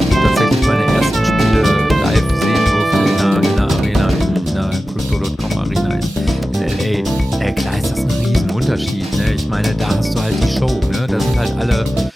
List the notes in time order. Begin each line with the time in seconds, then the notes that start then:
Already playing: A#3 D4 E4
0.00 F3, snare
0.11 D2 C3 F3 C5, kick, closed hi-hat, claves, shekere
0.25 kick, snare, closed hi-hat, high conga
0.36 D3 G3 C4 E4 F4 G4 D5, closed hi-hat, high conga, shekere
0.51 C3, snare, closed hi-hat
0.62 D3 D5, kick, closed hi-hat, claves, shekere
0.76 high conga
0.88 A1 D3 C4 E4 F4 G4, open hi-hat, high conga, low conga, shekere
1.01 C3 C5, snare, closed hi-hat, claves
1.13 A1 A2 A4, closed hi-hat, shekere
1.27 F3, high conga
1.38 C4 E4 F4 G4, snare, closed hi-hat, low conga, claves, shekere
1.53 D2, kick, snare
1.63 D3 E3 D5, closed hi-hat, high conga, shekere
1.78 closed hi-hat, claves
1.90 D2 C3 E3 C4 E4 F4 G4 C5, kick, open hi-hat, high conga, low conga, shekere
2.04 F3, snare, closed hi-hat
2.15 C2 E3 D5, kick, closed hi-hat, claves, shekere
2.29 kick, closed hi-hat
2.41 G3 A#3 D4 E4, snare, closed hi-hat, high conga, shekere
2.54 A2, snare
2.65 kick, closed hi-hat, claves, shekere
2.80 closed hi-hat
2.92 G2 D3 A#3 D4 E4, open hi-hat, high conga, low conga, shekere
3.06 snare, claves
3.18 G2, closed hi-hat, high conga, shekere
3.32 F3, closed hi-hat
3.36 high conga
3.43 A#3 D4 G4, snare, closed hi-hat, high conga, claves, shekere
3.57 C2, kick, closed hi-hat
3.69 E3, snare, closed hi-hat, low conga, shekere
3.79 low conga
3.83 closed hi-hat, claves
3.94 C2 E3 A#3 D4 E4, kick, snare, closed hi-hat, low conga, shekere
4.04 low conga
4.09 F3, kick, snare, low conga
4.20 D2 F3 G3 C4 E4, kick, closed hi-hat, claves, shekere
4.36 high conga, shekere
4.46 D2 F3 G3 C4 D4, closed hi-hat, shekere
4.62 shekere
4.71 C3, closed hi-hat, high conga, claves, shekere
4.87 muted fingered electric bass stroke, high conga, shekere
4.99 C2 D3, open hi-hat, shekere
5.13 D2, kick, closed hi-hat, claves, shekere
5.24 closed hi-hat, high conga, shekere
5.39 A1, snare, shekere
5.50 C3, closed hi-hat, high conga, claves, shekere
5.65 D3, shekere
5.75 F3 G3 C4 F4, closed hi-hat, high conga, shekere
5.90 claves, shekere
6.01 E3, open hi-hat, high conga, shekere
6.16 D2 G3, closed hi-hat, shekere
6.27 C2 E3 A#3 D4 E4, kick, snare, closed hi-hat, high conga, claves, shekere
6.42 high conga, shekere
6.54 A#3 D4 G4, closed hi-hat, shekere
6.67 C2, snare, closed hi-hat, shekere
6.79 C3, muted fingered electric bass stroke, closed hi-hat, high conga, claves, shekere
6.94 G2, high conga, shekere
7.05 C2 D3 A#3 D4 E4 A5, open hi-hat, shekere
7.19 kick, claves, shekere
7.32 A#3 D4 E4 G5, closed hi-hat, high conga, shekere
7.47 shekere
7.57 C2 C3, snare, closed hi-hat, high conga, claves, shekere
7.72 D3, closed hi-hat, shekere
7.83 A#3 D4 E4 E5, closed hi-hat, high conga, shekere
7.97 C2, claves, shekere
8.09 C2 E3 D5, open hi-hat, shekere
8.24 G3, closed hi-hat, shekere
8.34 D2 F3 G3 C4 E4, kick, closed hi-hat, high conga, claves, shekere
8.49 high conga, shekere
8.61 D2 F3 G3 C4 E4, closed hi-hat, shekere
8.76 shekere
8.86 C3, closed hi-hat, high conga, claves, shekere
9.00 muted fingered electric bass stroke, snare, high conga, shekere
9.12 C2 D3, open hi-hat, shekere
9.26 D2, kick, closed hi-hat, claves, shekere
9.38 closed hi-hat, high conga, shekere
9.53 A1, shekere
9.64 C3, closed hi-hat, high conga, claves, shekere
9.79 D3, snare, shekere
9.89 F3 G3 C4 D4, closed hi-hat, high conga, shekere
10.04 claves, shekere
10.16 E3, open hi-hat, shekere
10.30 D2 G3, snare, closed hi-hat, shekere
10.41 C2 E3 A#3 D4 E4, kick, closed hi-hat, high conga, claves, shekere
10.56 high conga, shekere
10.68 A#3 D4 G4, kick, closed hi-hat, shekere
10.82 C2, kick, closed hi-hat, high conga, shekere
10.93 C3, closed hi-hat, high conga, claves, shekere
11.08 G2, high conga, shekere
11.18 C2 D3 A#3 D4 G4 A5, snare, open hi-hat, shekere
11.34 kick, claves, shekere
11.44 A#3 D4 G4 G5, closed hi-hat, high conga, shekere
11.61 shekere
11.71 C2 C3 D5, kick, closed hi-hat, high conga, claves, shekere
11.85 D3, closed hi-hat, shekere
11.96 A#3 D4 E4 E5, closed hi-hat, high conga, shekere